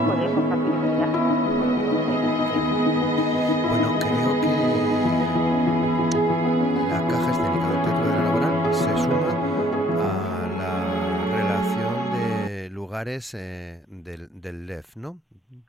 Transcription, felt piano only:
X:1
M:4/4
L:1/16
Q:1/4=96
K:E
V:1 name="Felt piano" clef=bass
D, G, D, B, D, D D, E D, G, B, G, D, D D D | D, G, D, B, D, D D, E D, G, B, G, D, D D D | E, B, E, C E, E E, G E, B, C B, E, E E E | E, B, E, C E, E E, G E, B, B E, C G, G E, |
F,2 z12 z2 |]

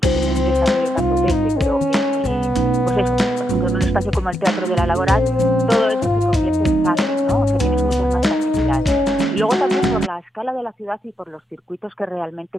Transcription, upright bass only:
X:1
M:4/4
L:1/8
Q:"Swing 16ths" 1/4=95
K:Dblyd
V:1 name="Upright bass" clef=bass
D,,2 z C,, A,,, z2 C,, | =B,,,2 z =A,,, ^F,,, z2 =F,,, | B,,,2 z A,,, F,, z2 A,,, | D,,2 z _C,, _G,,, z2 G,,, |]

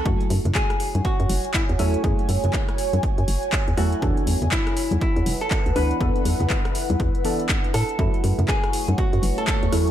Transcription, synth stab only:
X:1
M:4/4
L:1/8
Q:"Swing 16ths" 1/4=121
K:F#m
V:1 name="Synth stab"
[F,A,EF]6- [F,A,EF] [F,A,EA] | [F,A,EG]6- [F,A,EG] [F,A,EA] | [E,B,DA]6- [E,B,DA] [E,B,DB] | [E,B,DA]4- [E,B,DA] [E,B,DA]3 |
[F,A,EF]6- [F,A,EF] [F,A,EA] |]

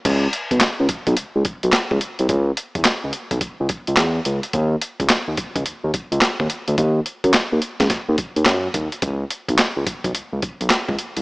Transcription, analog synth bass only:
X:1
M:4/4
L:1/16
Q:"Swing 16ths" 1/4=107
K:C#m
V:1 name="Analog synth bass" clef=bass
C,,2 z B,,, C,, C,, z B,,, C,, C,, z B,,, C,, C,, z ^B,,, | C,,2 z E,, C,, C,, z B,,, C,, C,, z C,, E,,2 C,, z | D,,2 z C,, D,, D,, z C,, D,, D,, z C,, D,, D,, z =D,, | D,,2 z F,, D,, D,, z C,, D,, D,, z D,, F,,2 D,, z |
C,,2 z B,,, C,, C,, z B,,, C,, C,, z B,,, C,, C,, z ^B,,, |]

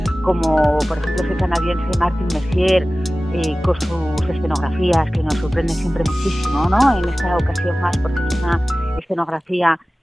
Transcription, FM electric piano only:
X:1
M:4/4
L:1/16
Q:"Swing 16ths" 1/4=80
K:Bmix
V:1 name="FM electric piano"
[E,A,B,CG]4 z2 [E,A,B,CD]4- [E,A,B,CD] z2 [E,A,B,CE] [E,A,C=DF]2- | [E,A,C=DF]4 z2 [E,A,CDF]4- [E,A,CDF] z [E,G,^A,CF] [E,G,A,CF]2 z | [D,A,B,CF]6 z4 [D,A,B,CF]4 z2 |]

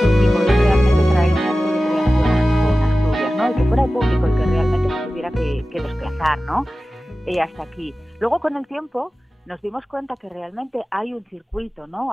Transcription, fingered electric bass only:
X:1
M:4/4
L:1/16
Q:"Swing 16ths" 1/4=68
K:G#m
V:1 name="Fingered electric bass" clef=bass
G,,, z A,,, B,,, D,,2 z3 B,,, A,,,2 G,,,2 z2 | B,,, z A,,, G,,, F,,,2 z2 A,,, z A,,, C,, B,,,2 z2 | G,,, z A,,, B,,, D,,2 z3 B,,, A,,,2 G,,,2 z2 |]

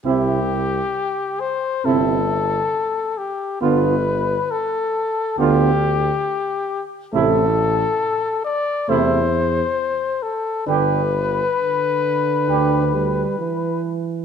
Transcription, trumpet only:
X:1
M:4/4
L:1/8
Q:1/4=68
K:C
V:1 name="Trumpet"
G3 c A3 G | B2 A2 G3 z | A3 d c3 A | B6- B z |]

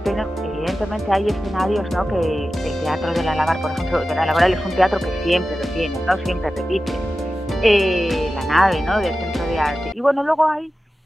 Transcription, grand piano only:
X:1
M:4/4
L:1/8
Q:1/4=97
K:Dphr
V:1 name="Grand piano"
[A,DFc] [A,DFA] [A,DFd] [A,DFd] [A,DFG] [A,DFc] [A,DFc] [A,DFc] | [G,CFc] [G,CFc] [G,CFc] [G,CFc] [G,CFc] [G,CFc] [G,CFe] [G,CFc] | [A,DFc] [A,DFA] [A,DFd] [A,DFc] [A,DFc] [A,DFc] [A,DFc] [A,DFc] | [B,GAd] [B,GAd] [B,GAd] [B,GAd] [B,GAd] [B,GAd] [B,GAd] [B,GAd] |]
V:2 name="Grand piano" clef=bass
D,3 z4 z | z8 | D,3 z4 z | D,3 z4 z |]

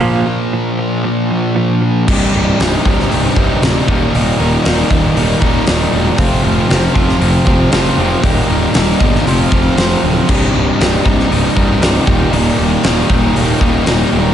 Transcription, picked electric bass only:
X:1
M:4/4
L:1/8
Q:1/4=117
K:Cm
V:1 name="Picked electric bass" clef=bass
z8 | C,,, C,,, C,,, C,,, C,,, C,,, D,,, E,,, | E,,, E,,, E,,, E,,, E,,, E,,, E,,, =E,,, | F,,, F,,, F,,, F,,, F,,, F,,, F,,, F,,, |
E,,, E,,, E,,, G,,, F,,, F,,, F,,, D,,, | C,,, C,,, C,,, C,,, C,,, C,,, C,,, E,,, | E,,, E,,, E,,, E,,, E,,, E,,, E,,, E,,, |]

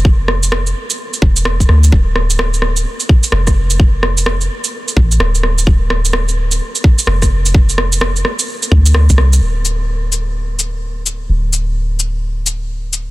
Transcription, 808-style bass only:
X:1
M:4/4
L:1/16
Q:"Swing 16ths" 1/4=128
K:Dm
V:1 name="808-style bass" clef=bass
F,,,6 z4 E,,,4 D,,2 | D,,,8 z4 F,,,4- | F,,,6 z4 A,,,2 D,,,4 | D,,,8 z4 F,,,4- |
F,,,6 z4 D,,3 C,,3 | D,,,16 | D,,,16 |]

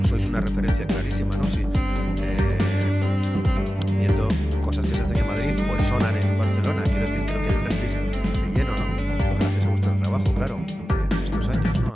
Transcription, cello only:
X:1
M:4/4
L:1/16
Q:1/4=141
K:Gm
V:1 name="Cello"
B,2 z12 z2 | C4 B,4 D4 C4 | C A,3 B,6 z6 | D4 E4 D4 C2 C2 |
D4 E4 D4 C2 C2 | C4 D4 G,8- | G,12 z4 |]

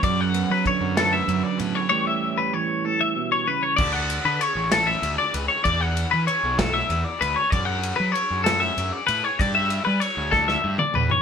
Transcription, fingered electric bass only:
X:1
M:6/8
L:1/16
Q:3/8=64
K:D
V:1 name="Fingered electric bass" clef=bass
F,,3 F, z F,,3 F,, z A,, z | z12 | D,,3 D, z A,,,3 D,, z C,, z | E,,3 E, z B,,,3 E,, z D,, z |
F,,3 F, z F,,3 F,, z A,, z | G,,3 G, z D,,3 G,, z E,, z |]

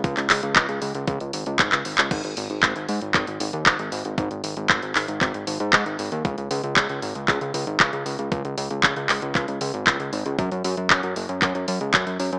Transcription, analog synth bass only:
X:1
M:4/4
L:1/16
Q:1/4=116
K:C#dor
V:1 name="Analog synth bass" clef=bass
C,, C,, C,, C,, C,, C,, C,, C,, C,, C,, G,,, C,, G,,, C,, G,,, C,, | G,,, G,,, G,,, G,,, G,,, G,,, G,, G,,, G,,, G,,, G,,, D,, G,,, G,,, G,,, G,,, | G,,, G,,, G,,, G,,, G,,, G,,, G,,, G,,, G,,, G,,, G,,, G,, G,, G,,, G,,, D,, | C,, C,, C,, C,, C,, C,, G,,, C,, C,, C,, C,, G,,, C,, C,, C,, C,, |
C,, C,, C,, C,, C,, C,, C,, C,, C,, C,, C,, G,,, C,, C,, G,,, C,, | F,, F,, F,, F,, F,, F,, F,,, F,, F,, F,, F,, C,, F,, F,, F,, F,, |]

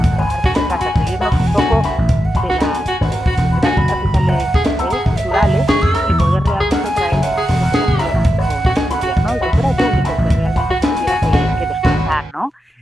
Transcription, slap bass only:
X:1
M:4/4
L:1/16
Q:"Swing 16ths" 1/4=117
K:Abdor
V:1 name="Slap bass" clef=bass
A,,,2 z4 z A,,, z2 _F,,,2 z G,,, z =A,,, | A,,,2 z4 z A,,, z2 _F,,,2 z G,,, z =G,,, | G,,,2 z4 z A,,, z2 G,,,2 z G,, z _F,, | G,,,2 z4 z G,,, z2 _F,,,2 z G,,, z =A,,, |
A,,,2 z4 z A,,, z2 _F,,,2 z G,,, z =A,,, | A,,,2 z4 z A,,, A,,,2 z2 A,,,2 z2 |]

